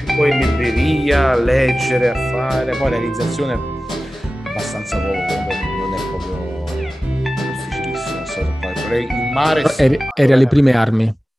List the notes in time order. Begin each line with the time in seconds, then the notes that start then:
0.06 C2 C3 G3 B3 E4 G4 G5, brush sweep, kick, snare
0.28 F5, muted upright bass stroke
0.41 D2 C3 G3 B3 E4 G4 E5, kick, snare, hi-hat pedal
0.64 G5, snare
0.76 E2 C3 G3 B3 E4 G4, brush sweep, kick, snare
0.98 muted upright bass stroke
1.10 D2 C3 G3 B3 E4 G4, kick, snare, hi-hat pedal
1.33 B3 C4 E4 G4 B4, muted upright bass stroke, snare
1.45 C2 C3 G3 B3 E4 G4, brush sweep, kick
1.68 G5
1.80 C3 G3 B3 E4 G4, snare, hi-hat pedal
2.02 snare
2.14 C2 C3 G3 B3 E4 G4 E5, brush sweep, kick
2.37 D5
2.49 B1 C3 G3 B3 E4 G4, snare, hi-hat pedal
2.72 C#5, snare
2.84 A1 E3 G3 C4 E4 A4 C5, brush sweep, kick
3.20 E3 G3 C4 E4 A4, snare, hi-hat pedal
3.54 E1 E3 G3 C4 E4 A4, brush sweep, kick
3.88 E3 G3 C4 E4 A4, snare, hi-hat pedal
4.11 snare
4.23 A1 D3 A3 C4 F#4 A4, brush sweep, kick
4.46 D5
4.58 D3 A3 C4 F#4 A4, snare, hi-hat pedal
4.92 D2 D3 A3 C4 F#4 A4 E5, brush sweep, kick
5.14 F#5
5.28 D3 A3 C4 F#4 A4, snare, hi-hat pedal
5.50 A5, snare
5.62 G1 D3 F3 B3 D4 G4 B5, brush sweep, kick
5.97 D3 F3 B3 D4 G4, snare, hi-hat pedal
6.20 snare
6.32 D2 D3 F3 B3 D4 G4, brush sweep, kick
6.67 D3 F3 B3 D4 G4, snare, hi-hat pedal
6.90 snare
7.02 C2 C3 G3 B3 E4 G4, brush sweep, kick
7.26 A5
7.37 C3 G3 B3 E4 G4, snare, hi-hat pedal
7.58 snare
7.71 G1 C3 G3 B3 E4 G4 G5, brush sweep, kick
7.95 E5
8.05 C3 G3 B3 E4 G4, snare, hi-hat pedal
8.29 D5, snare
8.40 D2 D3 A3 C4 F#4 A4, brush sweep, kick
8.63 A5
8.75 D3 A3 C4 F#4 A4, snare, hi-hat pedal
9.10 A1 D3 A3 C4 F#4 A4 F#5, brush sweep, kick
9.33 E5
9.44 D3 A3 C4 F#4 A4, snare, hi-hat pedal
9.67 D5, snare
9.79 G1 D3 F3 B3 D4 G4, brush sweep, kick
10.01 G5